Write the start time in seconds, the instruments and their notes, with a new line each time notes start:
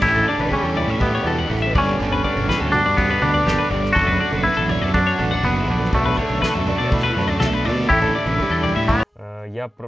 Already playing: clean electric guitar D3
0.01 fingered electric bass A1, clean electric guitar A2 E4 G4, overdriven electric guitar A2 E3 G3 C#4 G4, kick, floor tom, crash
0.15 clean electric guitar A4, floor tom
0.25 clean electric guitar D3 D4 D5, overdriven electric guitar G3 C#4 G4
0.38 fingered electric bass A1, clean electric guitar B4, mid tom
0.51 overdriven electric guitar E3 G3 C#4 G4, clean electric guitar G3 C#4, kick
0.63 fingered electric bass E2, clean electric guitar A4
0.76 overdriven electric guitar G3 C#4 G4, clean electric guitar E4 D5, floor tom, mid tom
0.87 fingered electric bass A2, clean electric guitar E5, floor tom
0.99 overdriven electric guitar A2 E3 G3 C#4 G4, clean electric guitar B3 G4, kick, floor tom
1.15 clean electric guitar C#5
1.24 fingered electric bass E2, clean electric guitar B2 A4, overdriven electric guitar G3 C#4 G4, mid tom
1.39 clean electric guitar F#5, floor tom
1.49 fingered electric bass A1, clean electric guitar A2, overdriven electric guitar E3 G3 C#4 G4, floor tom, mid tom
1.62 clean electric guitar E5
1.75 fingered electric bass G1, clean electric guitar G2 D3 B3 C#4 D5, overdriven electric guitar G3 B3 D4 G4, kick, floor tom
1.97 fingered electric bass G1, clean electric guitar D3, overdriven electric guitar G3 B3 D4 G4, floor tom
2.12 clean electric guitar B4, floor tom
2.23 clean electric guitar B3 D5, overdriven electric guitar B3 D4 G4, kick
2.36 fingered electric bass G1, mid tom
2.48 overdriven electric guitar G3 B3 D4 G4, clean electric guitar E4 B4, kick, snare
2.60 fingered electric bass D2, clean electric guitar F#4 A4, floor tom
2.72 overdriven electric guitar B3 D4 G4, clean electric guitar D4 F#4, floor tom, mid tom
2.85 fingered electric bass G2, clean electric guitar D5, floor tom
2.96 overdriven electric guitar G3 B3 D4 G4, clean electric guitar B3, kick, floor tom
3.10 clean electric guitar B4, floor tom
3.21 fingered electric bass D2, overdriven electric guitar B3 D4 G4, clean electric guitar B3 D4, mid tom
3.34 clean electric guitar D5, floor tom
3.46 fingered electric bass G1, clean electric guitar D3 G4, overdriven electric guitar G3 B3 D4 G4, snare, floor tom, mid tom
3.59 clean electric guitar B4
3.70 fingered electric bass G1, clean electric guitar G2 D5, floor tom
3.93 fingered electric bass F#1, clean electric guitar F#2 F#4 A4, overdriven electric guitar F#3 A3 D4 F#4, kick, floor tom
4.07 clean electric guitar B4, floor tom
4.20 clean electric guitar D3 D5, overdriven electric guitar A3 D4 F#4
4.32 fingered electric bass F#1, clean electric guitar B4, mid tom
4.44 overdriven electric guitar F#3 A3 D4 F#4, clean electric guitar B3 E4, kick
4.57 fingered electric bass A1, clean electric guitar A4
4.69 overdriven electric guitar A3 D4 F#4, clean electric guitar D4 C#5, floor tom, mid tom
4.82 fingered electric bass F#2, clean electric guitar D5, floor tom
4.94 overdriven electric guitar F#3 A3 D4 F#4, clean electric guitar D4 F#4, kick, floor tom
5.07 clean electric guitar C#5
5.18 fingered electric bass A1, overdriven electric guitar A3 D4 F#4, clean electric guitar B3 A4, mid tom
5.31 clean electric guitar D4 F#5, floor tom
5.43 fingered electric bass F#1, overdriven electric guitar F#3 A3 D4 F#4, clean electric guitar B3, floor tom, mid tom
5.55 clean electric guitar E5
5.68 fingered electric bass A#1, clean electric guitar D3 D5, floor tom
5.92 fingered electric bass B1, overdriven electric guitar B2 F#3 B3 D4 F#4, clean electric guitar B2 A3, kick, floor tom
6.05 clean electric guitar B4, floor tom
6.17 clean electric guitar D3 C#5, overdriven electric guitar B3 D4 F#4, kick
6.30 fingered electric bass B1, mid tom
6.42 overdriven electric guitar F#3 B3 D4 F#4, clean electric guitar A3 B4, kick, snare
6.54 fingered electric bass F#2, clean electric guitar A4, floor tom
6.66 overdriven electric guitar B3 D4 F#4, clean electric guitar D4, floor tom, mid tom
6.78 fingered electric bass B2, clean electric guitar D5, floor tom
6.91 overdriven electric guitar B2 F#3 B3 D4 F#4, clean electric guitar E4, kick, floor tom
7.03 clean electric guitar F#4 B4, floor tom
7.16 fingered electric bass F#2, overdriven electric guitar B3 D4 F#4, clean electric guitar D4, mid tom
7.28 clean electric guitar D5, floor tom
7.40 fingered electric bass B1, overdriven electric guitar F#3 B3 D4 F#4, clean electric guitar A3 A4, snare, floor tom, mid tom
7.53 clean electric guitar B4
7.65 fingered electric bass B2, clean electric guitar D3 D5, floor tom
7.88 fingered electric bass A1, overdriven electric guitar A2 E3 G3 C#4 G4, clean electric guitar E4 G4, kick, floor tom
7.93 clean electric guitar A2
8.02 clean electric guitar A4, floor tom
8.15 clean electric guitar D3 D5, overdriven electric guitar G3 C#4 G4
8.26 fingered electric bass A1, clean electric guitar B4, mid tom
8.39 overdriven electric guitar E3 G3 C#4 G4, clean electric guitar G3, kick
8.50 fingered electric bass E2, clean electric guitar A4
8.63 overdriven electric guitar G3 C#4 G4, clean electric guitar D5, floor tom, mid tom
8.76 fingered electric bass A2, clean electric guitar E5, floor tom
8.88 overdriven electric guitar A2 E3 G3 C#4 G4, clean electric guitar B3 E4, kick, floor tom
9.00 clean electric guitar C#5